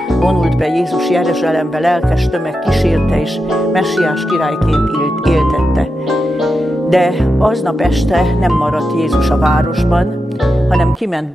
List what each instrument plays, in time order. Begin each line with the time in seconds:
0.00 celesta G#5
0.08 analog synth bass B1, fm electric piano B3 D4 F#4 A4 C#5
0.22 celesta A5
0.43 celesta G#5
0.65 celesta F#5
0.91 fm electric piano B3 D4 F#4 A4 C#5
1.23 fm electric piano B3 D4 F#4 A4 C#5
2.03 analog synth bass B1, fm electric piano C#5 F#5
2.34 fm electric piano D5 G#5
2.54 fm electric piano E5 A5
2.65 analog synth bass F#1, fm electric piano G#3 E4 F#4 G#4 C#5
2.71 fm electric piano A3
2.97 tonewheel organ E3 A3 G#4
3.49 fm electric piano A3 E4 F#4 G#4 C#5
3.80 fm electric piano A3 E4 F#4 G#4 C#5
3.97 celesta F#6
4.30 celesta D#6
4.61 analog synth bass A1
4.73 celesta E6
4.95 celesta C#6
5.23 analog synth bass C2, tonewheel organ D#3 A#3 C4, fm electric piano A#3 D4 D#4 G4 C5
5.37 celesta C6
5.58 analog synth bass C2, celesta A#5
6.07 fm electric piano A#3 D4 D#4 G4 C5
6.39 fm electric piano A#3 D4 D#4 G4 A#4
7.20 analog synth bass C2
7.84 analog synth bass A1
8.14 analog synth bass A#1, tonewheel organ A#2 G#3 C#4, fm electric piano A#3 C4 F4 G#4 C5, celesta A#5
8.21 fm electric piano C#4
8.50 celesta C6
8.68 analog synth bass C2
8.78 fm electric piano A#3 C#4 F4 G#4 C5
9.10 analog synth bass C2, fm electric piano A#3 C#4 F4 G#4 C#5, celesta D#6
9.46 celesta F6
9.78 analog synth bass A#1
10.39 analog synth bass B1, tonewheel organ D3 A3 D4, fm electric piano B3 D4 F#4 A4 C#5
10.74 celesta B5